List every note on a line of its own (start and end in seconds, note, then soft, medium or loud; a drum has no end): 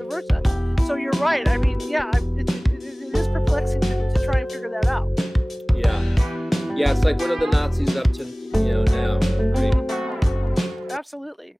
0.00 0.46 F#3 medium
0.00 0.47 F#4 medium
0.00 0.47 A4 medium
0.00 0.46 C5 medium
0.11 closed hi-hat medium
0.30 0.43 D#1 medium
0.30 kick medium
0.42 0.74 E1 loud
0.42 0.66 B3 medium
0.42 0.67 E4 medium
0.42 0.75 G4 medium
0.42 kick loud
0.42 closed hi-hat loud
0.46 0.69 G4 medium
0.77 1.22 B3 medium
0.77 1.08 E4 medium
0.77 1.23 E4 medium
0.77 kick medium
0.77 closed hi-hat medium
0.81 1.25 G4 medium
1.12 1.29 E4 medium
1.12 snare loud
1.12 closed hi-hat loud
1.31 1.44 G4 medium
1.43 1.75 G1 medium
1.43 2.33 B3 medium
1.43 2.34 E4 medium
1.43 2.43 B4 medium
1.43 kick medium
1.43 closed hi-hat medium
1.47 1.54 F#4 medium
1.47 snare soft
1.54 2.39 G4 medium
1.63 kick medium
1.80 closed hi-hat medium
1.98 muted fingered electric bass stroke soft
2.13 2.43 E1 medium
2.13 kick loud
2.13 closed hi-hat medium
2.47 snare loud
2.47 closed hi-hat medium
2.65 kick loud
2.80 open hi-hat soft
3.11 3.44 F#1 loud
3.11 3.36 F#3 medium
3.11 3.37 F#4 medium
3.11 3.44 A4 medium
3.11 3.37 A4 medium
3.15 3.38 C5 medium
3.15 closed hi-hat medium
3.45 4.30 F#1 medium
3.45 3.91 F#3 medium
3.45 3.92 F#4 medium
3.45 3.78 F#4 medium
3.45 kick medium
3.45 closed hi-hat medium
3.50 3.94 C5 medium
3.82 3.98 F#4 medium
3.82 snare loud
3.82 closed hi-hat loud
4.00 4.13 A4 medium
4.15 5.04 F#4 medium
4.15 5.05 A4 medium
4.15 5.12 C5 medium
4.15 5.06 C5 medium
4.15 kick medium
4.15 closed hi-hat medium
4.33 kick medium
4.50 closed hi-hat medium
4.83 5.12 F#1 medium
4.83 kick loud
4.83 closed hi-hat medium
5.17 snare loud
5.17 closed hi-hat medium
5.35 kick medium
5.50 closed hi-hat medium
5.69 5.82 D#1 medium
5.69 kick medium
5.81 6.13 E1 loud
5.81 6.14 G3 medium
5.81 6.06 B3 medium
5.81 6.07 E4 medium
5.81 kick loud
5.81 crash loud
5.86 6.08 G4 medium
6.16 6.33 E3 medium
6.16 6.48 E3 medium
6.16 6.62 B3 medium
6.16 6.33 B3 medium
6.16 6.63 E4 medium
6.16 6.33 G4 medium
6.16 kick medium
6.16 closed hi-hat medium
6.21 6.64 G4 medium
6.52 6.68 E3 medium
6.52 snare loud
6.52 closed hi-hat loud
6.69 6.83 G3 medium
6.82 7.15 G1 medium
6.82 7.72 B3 medium
6.82 7.82 B3 medium
6.82 7.74 E4 medium
6.86 6.93 F#4 medium
6.86 snare soft
6.86 closed hi-hat medium
6.93 7.78 G4 medium
7.03 kick medium
7.18 7.63 E3 loud
7.18 7.63 B3 loud
7.18 7.63 G4 loud
7.18 closed hi-hat loud
7.38 muted fingered electric bass stroke soft
7.52 7.82 E1 loud
7.52 kick loud
7.52 closed hi-hat medium
7.87 snare loud
7.87 closed hi-hat medium
8.05 kick loud
8.20 open hi-hat soft
8.51 8.83 F#1 loud
8.51 8.75 F#3 medium
8.51 8.84 A3 loud
8.51 8.76 F#4 medium
8.51 8.77 A4 medium
8.51 closed hi-hat loud
8.55 8.77 C5 medium
8.84 9.69 F#1 medium
8.84 9.03 C3 medium
8.84 9.31 F#3 medium
8.84 9.18 F#3 medium
8.84 9.03 A3 medium
8.84 9.31 F#4 medium
8.84 9.03 F#4 medium
8.84 9.32 A4 medium
8.84 kick medium
8.84 closed hi-hat medium
8.89 9.33 C5 medium
9.20 9.37 F#3 medium
9.20 snare loud
9.20 closed hi-hat loud
9.39 9.53 A3 medium
9.53 10.43 F#3 medium
9.53 10.52 C4 medium
9.53 10.43 F#4 medium
9.53 10.44 A4 medium
9.53 closed hi-hat medium
9.57 10.45 C5 medium
9.72 kick medium
9.87 10.32 C3 loud
9.87 10.32 A3 loud
9.87 10.32 F#4 loud
9.87 closed hi-hat medium
10.22 10.52 F#1 medium
10.22 kick loud
10.22 closed hi-hat medium
10.56 snare loud
10.56 closed hi-hat medium
10.89 closed hi-hat medium